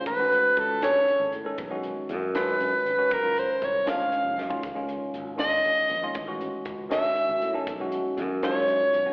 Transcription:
0.06 fingered electric bass A1, soprano saxophone B4, kick, closed hi-hat
0.18 tine electric piano D#3 G#3 C#4 F#4
0.32 closed hi-hat
0.44 muted fingered electric bass stroke
0.57 fingered electric bass C#2, soprano saxophone A4, kick, closed hi-hat
0.81 tine electric piano D#3 C#4 G#4 A4, soprano saxophone C#5, snare, closed hi-hat
1.08 muted fingered electric bass stroke, closed hi-hat
1.20 fingered electric bass G#1
1.32 fingered electric bass A2, closed hi-hat
1.44 tine electric piano D#3 G#3 C#4 A4, muted fingered electric bass stroke
1.58 fingered electric bass B1, kick, closed hi-hat
1.69 tine electric piano D#3 G#3 C#4 F#4
1.83 closed hi-hat
1.97 muted fingered electric bass stroke
2.09 fingered electric bass F#2, closed hi-hat
2.34 tine electric piano D#3 G#3 C#4 F4, soprano saxophone B4, snare, closed hi-hat
2.60 fingered electric bass F#2, closed hi-hat
2.86 fingered electric bass G#1, closed hi-hat
2.97 tine electric piano D#3 G#3 C#4 F#4
3.11 fingered electric bass F#1, soprano saxophone A#4, kick, closed hi-hat
3.22 tine electric piano D#3 G#3 C#4 F4
3.37 soprano saxophone C5, closed hi-hat
3.49 muted fingered electric bass stroke
3.62 fingered electric bass C2, soprano saxophone C#5, kick, closed hi-hat
3.85 tine electric piano D#3 G#3 C#4 F4, snare, closed hi-hat
3.89 soprano saxophone F5
4.12 muted fingered electric bass stroke, closed hi-hat
4.25 fingered electric bass F1
4.38 fingered electric bass F#2, snare
4.48 tine electric piano D#3 G#3 C#4 F4, kick
4.63 fingered electric bass C#2, kick, closed hi-hat
4.75 tine electric piano D#3 G#3 C#4 F4
4.89 closed hi-hat
5.01 muted fingered electric bass stroke
5.14 fingered electric bass G#1, closed hi-hat
5.36 tine electric piano D#3 G#3 C#4 F4, soprano saxophone D#5, snare, closed hi-hat
5.64 fingered electric bass G#1, closed hi-hat
5.90 fingered electric bass A#1, closed hi-hat
6.02 tine electric piano D#3 G#3 C#4 F4
6.15 fingered electric bass A1, kick, closed hi-hat
6.26 tine electric piano D#3 G#3 C#4 F#4
6.41 closed hi-hat
6.65 fingered electric bass C#2, kick, closed hi-hat
6.89 tine electric piano D#3 G#3 C#4 F#4, soprano saxophone E5, snare, closed hi-hat
7.16 muted fingered electric bass stroke, closed hi-hat
7.29 fingered electric bass G#1
7.42 fingered electric bass A2, closed hi-hat
7.53 tine electric piano D#3 G#3 C#4 A4, muted fingered electric bass stroke
7.67 fingered electric bass B1, kick, closed hi-hat
7.79 tine electric piano D#3 G#3 C#4 F#4
7.92 closed hi-hat
8.04 muted fingered electric bass stroke
8.17 fingered electric bass F#2, closed hi-hat
8.43 tine electric piano D#3 G#3 C#4 F4, soprano saxophone C#5, snare, closed hi-hat
8.67 fingered electric bass F#2, closed hi-hat
8.93 fingered electric bass B1, closed hi-hat
9.05 tine electric piano D#3 G#3 C#4 F#4

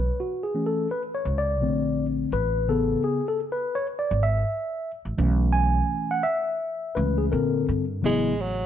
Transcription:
Already playing: tine electric piano B4
0.20 tine electric piano F#4
0.43 tine electric piano G#4
0.55 tine electric piano E3 A3 C#4
0.66 tine electric piano A4
0.91 tine electric piano B4
1.15 tine electric piano C#5
1.25 upright bass C#2
1.38 tine electric piano D5
1.61 upright bass A#1, tine electric piano D3 A3 C4
2.32 upright bass A1, tine electric piano B4
2.68 tine electric piano C#3 B3 G#4 A4
3.04 tine electric piano G#4
3.28 tine electric piano A4
3.52 tine electric piano B4
3.75 tine electric piano C#5
3.99 tine electric piano D5
4.11 upright bass G#1
4.23 tine electric piano E5
5.05 upright bass A1
5.18 upright bass B1, tine electric piano E3 A3 C#4
5.53 tine electric piano G#5
6.11 tine electric piano F#5
6.23 tine electric piano E5
6.95 upright bass C#2, tine electric piano E3 A3 C#4 B4
7.18 tine electric piano G#4
7.32 upright bass A#2, tine electric piano D3 C4 A4 A#4
7.68 upright bass G2
8.02 upright bass A1, tine electric piano C#3 F#3 B3 E4, tenor saxophone G#3
8.42 tenor saxophone F#3

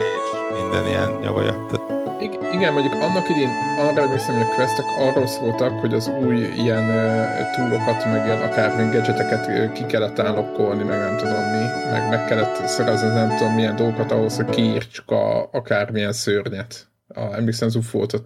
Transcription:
Already playing: steel-string acoustic guitar A2
0.00 steel-string acoustic guitar A4, harmonica B4
0.16 harmonica C#5
0.33 steel-string acoustic guitar E4, harmonica E5
0.50 steel-string acoustic guitar A2, harmonica C#5
0.69 harmonica C#5
0.85 steel-string acoustic guitar C#4
1.01 steel-string acoustic guitar A2
1.37 steel-string acoustic guitar E4
1.55 steel-string acoustic guitar A2
1.89 steel-string acoustic guitar C#4
2.06 steel-string acoustic guitar D3 F#4
2.41 steel-string acoustic guitar D4, harmonica E5
2.58 steel-string acoustic guitar D3, harmonica A5
2.92 steel-string acoustic guitar A3, harmonica A5
3.09 steel-string acoustic guitar D3
3.44 steel-string acoustic guitar D4, harmonica A5
3.61 steel-string acoustic guitar C#3
3.94 steel-string acoustic guitar B2
3.99 harmonica A5
4.12 steel-string acoustic guitar A2 A4, harmonica A5
4.48 steel-string acoustic guitar E4
4.65 steel-string acoustic guitar A2
5.01 steel-string acoustic guitar C#4
5.17 steel-string acoustic guitar A2
5.53 steel-string acoustic guitar E4
5.69 steel-string acoustic guitar A2
6.06 steel-string acoustic guitar C#4
6.22 steel-string acoustic guitar A2 A4
6.58 steel-string acoustic guitar E4
6.74 steel-string acoustic guitar A2, harmonica E5
7.08 steel-string acoustic guitar C#4, harmonica F#5
7.25 steel-string acoustic guitar A2
7.60 steel-string acoustic guitar E4
7.75 steel-string acoustic guitar A2
7.80 harmonica A5
7.98 harmonica E5
8.11 steel-string acoustic guitar C#4
8.27 steel-string acoustic guitar D3 F#3 A3 D4 F#4
8.51 harmonica F#5
8.63 steel-string acoustic guitar D4
8.67 harmonica F#5
8.80 steel-string acoustic guitar D3
9.15 steel-string acoustic guitar A3, harmonica F#5
9.32 steel-string acoustic guitar D3
9.68 steel-string acoustic guitar D4
9.84 steel-string acoustic guitar D3
10.19 steel-string acoustic guitar A3
10.36 steel-string acoustic guitar D3 F#4
10.72 steel-string acoustic guitar D4
10.87 steel-string acoustic guitar D3, harmonica E5
11.24 steel-string acoustic guitar A3, harmonica F#5
11.40 steel-string acoustic guitar D3
11.75 steel-string acoustic guitar D4
11.91 steel-string acoustic guitar D3
11.96 harmonica A5
12.10 harmonica E5
12.24 steel-string acoustic guitar A3
12.42 steel-string acoustic guitar D3 F#4
12.62 harmonica F#5
12.78 steel-string acoustic guitar D4, harmonica F#5
12.93 steel-string acoustic guitar D3
13.29 steel-string acoustic guitar A3, harmonica A5
13.46 steel-string acoustic guitar D3
13.82 steel-string acoustic guitar D4
13.96 steel-string acoustic guitar C#3
14.32 steel-string acoustic guitar B2
14.47 steel-string acoustic guitar A2 E3 C#4 E4 A4

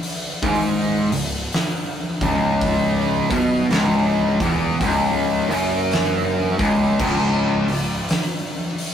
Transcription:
0.03 open hi-hat
0.42 fingered electric bass G#1, distorted electric guitar G#2, kick, open hi-hat
1.12 fingered electric bass C#1, distorted electric guitar C#2, open hi-hat
1.52 snare, open hi-hat
2.21 fingered electric bass C#1, distorted electric guitar C#2, kick, open hi-hat
2.61 kick, open hi-hat
3.30 fingered electric bass B1, distorted electric guitar B2, kick, open hi-hat
3.71 fingered electric bass C#1, distorted electric guitar C#2, snare, open hi-hat
4.40 fingered electric bass E1, distorted electric guitar E2, kick, open hi-hat
4.80 fingered electric bass C#1, distorted electric guitar C#2, kick, open hi-hat
5.49 fingered electric bass F#1, distorted electric guitar F#2, open hi-hat
5.91 snare, open hi-hat
6.59 fingered electric bass C#1, distorted electric guitar C#2, kick, open hi-hat
6.99 fingered electric bass C#1, distorted electric guitar C#2, kick, crash
7.68 fingered electric bass C#1, distorted electric guitar C#2, open hi-hat
8.09 snare, open hi-hat
8.78 open hi-hat

